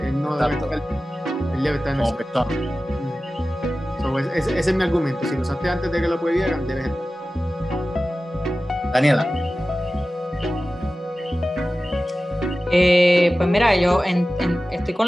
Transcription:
Already playing: synth stab E3 B3 C#4 D#4 B4, ambient pad E3 B4 F#5 D#6, analog synth pad F#3 B4 C#5 D#6
0.02 fm bass C#2, analog synth pad G#5
0.41 fm bass G#1
0.51 synth stab E3 B3 C#4 D#4 F#4
0.91 fm bass C#2
1.23 synth stab E3 B3 C#4 D#4 F#4, ambient pad G#5
1.40 fm bass E2
1.65 fm bass G#1
2.01 fm bass C#2
2.39 fm bass G#1
2.49 synth stab E3 B3 C#4 D#4 F#4
2.89 fm bass C#2
3.39 fm bass E2
3.62 fm bass G#1, synth stab E3 B3 C#4 D#4 B4
3.99 fm bass C#2
4.38 fm bass G#1
4.48 synth stab E3 B3 C#4 D#4 F#4
4.88 fm bass C#2
5.22 synth stab E3 B3 C#4 D#4 F#4
5.37 fm bass E2
5.62 fm bass G#1
5.97 fm bass C#2
6.36 fm bass G#1
6.46 synth stab E3 B3 C#4 D#4 F#4
6.86 fm bass C#2
7.35 fm bass E2
7.60 fm bass G#1
7.70 synth stab D#3 E3 B3 C#4 F#4
7.95 fm bass C#2, hollow-body jazz guitar E5, analog synth pad F#5
8.34 fm bass G#1
8.45 synth stab E3 B3 C#4 D#4 F#4
8.70 hollow-body jazz guitar F#5
8.84 fm bass C#2
9.16 synth stab D#3 E3 B3 C#4, ambient pad F#5, hollow-body jazz guitar F#5
9.20 synth stab F#4
9.34 fm bass E2
9.58 fm bass G#1
9.69 hollow-body jazz guitar E5
9.94 fm bass C#2
10.33 fm bass G#1
10.42 synth stab E3 B3 C#4 D#4 F#4
10.82 fm bass C#2
11.32 fm bass E2
11.43 hollow-body jazz guitar D#5
11.56 fm bass G#1, synth stab E3 B3 C#4 D#4 B4
11.92 fm bass C#2, hollow-body jazz guitar C#5
12.31 fm bass G#1
12.41 synth stab E3 B3 C#4 D#4 F#4
12.67 hollow-body jazz guitar B4
12.81 fm bass C#2
13.15 synth stab E3 B3 C#4 D#4 F#4
13.30 fm bass E2
13.41 hollow-body jazz guitar G#4
13.55 fm bass G#1
13.91 fm bass C#2, hollow-body jazz guitar G#4
14.15 hollow-body jazz guitar B4
14.30 fm bass G#1
14.39 synth stab E3 B3 C#4 D#4 F#4
14.79 fm bass C#2

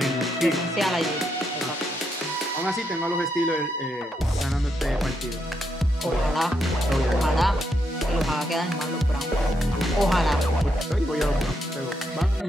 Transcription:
Already playing: supersaw synth B2 B3 E4 E5, violin section E5, riser
0.01 snare, closed hi-hat
0.21 snare
0.41 closed hi-hat
0.52 snare, closed hi-hat
0.81 snare, closed hi-hat
1.01 violin section F#5, snare
1.21 snare, closed hi-hat
1.41 snare
1.61 snare, closed hi-hat
1.81 violin section A5, snare
2.01 snare, closed hi-hat
2.12 closed hi-hat
2.21 violin section B5, snare
2.41 snare, closed hi-hat
2.81 violin section B5
4.01 high tom
4.12 mid tom
4.21 wobble bass E1, supersaw synth E3 B3 B4 E5, kick, crash, sub drop
4.41 closed hi-hat
4.52 kick
4.81 wobble bass E1, finger snap, closed hi-hat
5.01 wobble bass E1, snare
5.21 closed hi-hat
5.32 closed hi-hat
5.52 finger snap
5.61 finger snap, closed hi-hat
5.81 kick
6.01 closed hi-hat
6.12 wobble bass E1
6.41 finger snap, closed hi-hat
6.52 wobble bass E2
6.61 snare
6.72 wobble bass B1
6.81 closed hi-hat
6.92 finger snap, snare, closed hi-hat
7.12 finger snap
7.21 closed hi-hat
7.41 wobble bass E1, supersaw synth F#5, kick
7.61 closed hi-hat
7.72 kick
8.01 wobble bass E1, finger snap, closed hi-hat
8.21 wobble bass E1, snare
8.41 closed hi-hat
8.52 closed hi-hat
8.72 finger snap
8.81 finger snap, closed hi-hat
9.01 kick
9.21 closed hi-hat
9.32 wobble bass E1
9.52 wobble bass E1
9.61 finger snap, closed hi-hat
9.72 wobble bass B1
9.81 snare
9.92 wobble bass E1
10.01 closed hi-hat
10.12 wobble bass G1, finger snap, snare, closed hi-hat
10.32 wobble bass D2, finger snap
10.41 closed hi-hat
10.61 wobble bass E1, supersaw synth E5, kick
10.81 closed hi-hat
10.92 kick
11.21 wobble bass E1, finger snap, closed hi-hat
11.41 wobble bass E1, snare
11.61 closed hi-hat
11.72 closed hi-hat
11.92 finger snap
12.01 finger snap, closed hi-hat
12.21 kick

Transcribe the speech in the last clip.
el field. Presencial allí, exacto. Aún así, tengo a los Steelers eh, ganando este partido. Ojalá, sobre ojalá. Y los haga quedar mal los Browns. Ojalá. Yo voy a los Browns, pero van a ganar